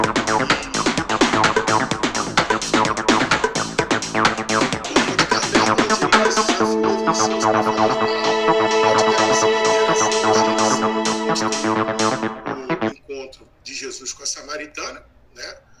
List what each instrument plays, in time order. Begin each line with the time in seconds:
0.03 acid bass A2, kick, cross-stick, closed hi-hat
0.16 acid bass A2, snare, closed hi-hat, mid tom
0.27 sub bass A1, acid bass A2, closed hi-hat, open hi-hat
0.39 acid bass C3, closed hi-hat
0.50 acid bass A2, kick, snare, clap, closed hi-hat
0.63 closed hi-hat
0.74 sub bass A1, acid bass A1, closed hi-hat, open hi-hat
0.86 snare
0.97 acid bass E3, kick, closed hi-hat
1.09 acid bass A2, snare, closed hi-hat
1.21 sub bass A1, snare, closed hi-hat, open hi-hat
1.33 sub bass A1, acid bass A2, snare, mid tom
1.44 acid bass A2, kick, snare, clap, closed hi-hat
1.56 acid bass A2, cross-stick, snare, closed hi-hat
1.68 sub bass A1, acid bass A2, clap, closed hi-hat, mid tom, open hi-hat
1.80 acid bass C3
1.91 acid bass A2, kick, closed hi-hat
2.03 snare, closed hi-hat, mid tom
2.15 acid bass A1, sub bass A1, closed hi-hat, open hi-hat
2.27 closed hi-hat, mid tom
2.38 acid bass E3, kick, snare, clap, closed hi-hat
2.50 acid bass A2, cross-stick, snare, closed hi-hat
2.62 sub bass A1, closed hi-hat, open hi-hat
2.73 acid bass A2, snare, closed hi-hat
2.85 acid bass A2, kick, closed hi-hat
2.97 acid bass A2, closed hi-hat
3.08 sub bass A1, acid bass A2, snare, open hi-hat
3.20 sub bass A1, acid bass C3, snare, clap, mid tom
3.32 acid bass A2, kick, snare, clap, closed hi-hat
3.44 cross-stick, closed hi-hat
3.55 acid bass A1, sub bass A1, closed hi-hat, mid tom, open hi-hat
3.78 acid bass E3, kick, cross-stick, closed hi-hat
3.91 acid bass A2, snare, closed hi-hat, mid tom
4.02 sub bass A1, closed hi-hat, open hi-hat
4.14 acid bass A2, closed hi-hat
4.26 acid bass A2, kick, snare, clap, closed hi-hat
4.38 acid bass A2, closed hi-hat
4.49 sub bass A1, acid bass A2, closed hi-hat, open hi-hat
4.61 acid bass C3, snare
4.72 acid bass A2, kick, closed hi-hat
4.84 snare, closed hi-hat
4.95 acid bass A1, sub bass A1, snare, closed hi-hat, open hi-hat
5.08 sub bass A1, snare, mid tom
5.19 acid bass E3, kick, snare, clap, closed hi-hat
5.31 acid bass A2, cross-stick, snare, closed hi-hat
5.43 sub bass A1, clap, closed hi-hat, mid tom, open hi-hat
5.55 acid bass A2, snare
5.66 acid bass A2, closed hi-hat
5.78 acid bass A2, snare, closed hi-hat, mid tom
5.90 acid bass A3, closed hi-hat, open hi-hat
6.02 acid bass D3, closed hi-hat, mid tom
6.13 acid bass A3, snare, clap, closed hi-hat
6.25 cross-stick, closed hi-hat
6.37 acid bass A3, closed hi-hat, open hi-hat
6.48 snare, closed hi-hat
6.60 acid bass A2, tine electric piano A3 E4 A4, string section A4
6.78 string section E5
6.83 acid bass A1, open hi-hat
7.01 string section B5
7.07 acid bass E3
7.19 acid bass A2
7.30 open hi-hat
7.42 acid bass A2
7.54 acid bass A2
7.66 acid bass A2
7.77 acid bass A2, open hi-hat
7.89 acid bass C3
8.01 acid bass A2
8.24 acid bass A1, open hi-hat
8.47 acid bass E3
8.59 acid bass A2
8.71 open hi-hat
8.83 acid bass A2
8.94 acid bass A2
9.06 acid bass A2
9.18 acid bass A2, open hi-hat
9.30 acid bass C3
9.41 acid bass A2
9.65 acid bass A1, open hi-hat
9.88 acid bass E3
10.00 acid bass A2
10.12 open hi-hat
10.23 acid bass A2
10.35 acid bass A2, tine electric piano A3 E4 A4
10.47 acid bass A2
10.58 acid bass A2, open hi-hat
10.70 acid bass C3
10.82 acid bass A2
11.05 acid bass A1, open hi-hat
11.29 acid bass E3
11.41 acid bass A2
11.52 open hi-hat
11.64 acid bass A2
11.76 acid bass A2
11.88 acid bass A2
11.99 acid bass A2, open hi-hat
12.11 acid bass C3
12.23 acid bass A2
12.46 acid bass A1
12.69 acid bass E3
12.81 acid bass A2